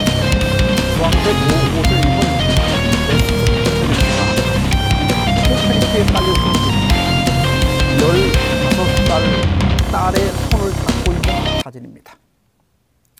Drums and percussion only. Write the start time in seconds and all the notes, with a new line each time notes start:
0.06 snare, open hi-hat
0.32 kick
0.41 kick, open hi-hat
0.59 kick
0.77 snare, open hi-hat
1.12 kick, open hi-hat
1.23 snare
1.48 snare, open hi-hat
1.85 kick, open hi-hat
2.03 kick
2.21 snare, open hi-hat
2.49 snare
2.56 kick, open hi-hat
2.67 snare
2.92 snare, open hi-hat
3.20 kick
3.29 kick, open hi-hat
3.47 kick
3.65 snare, open hi-hat
3.93 snare
4.00 kick, crash
4.11 snare
4.36 snare, open hi-hat
4.73 kick, open hi-hat
4.91 kick
5.08 snare, open hi-hat
5.37 snare
5.45 kick, open hi-hat
5.56 snare
5.81 snare, open hi-hat
6.08 kick
6.17 kick, open hi-hat
6.35 kick
6.54 snare, open hi-hat
6.90 kick, open hi-hat
7.26 snare, open hi-hat
7.62 kick, open hi-hat
7.80 kick
7.98 snare, open hi-hat
8.34 kick, open hi-hat
8.70 snare, open hi-hat
8.97 kick
9.06 kick, snare
9.43 mid tom
9.61 floor tom
9.78 kick, open hi-hat
10.15 snare, open hi-hat
10.51 kick, open hi-hat
10.87 snare, open hi-hat
11.06 kick
11.24 kick, open hi-hat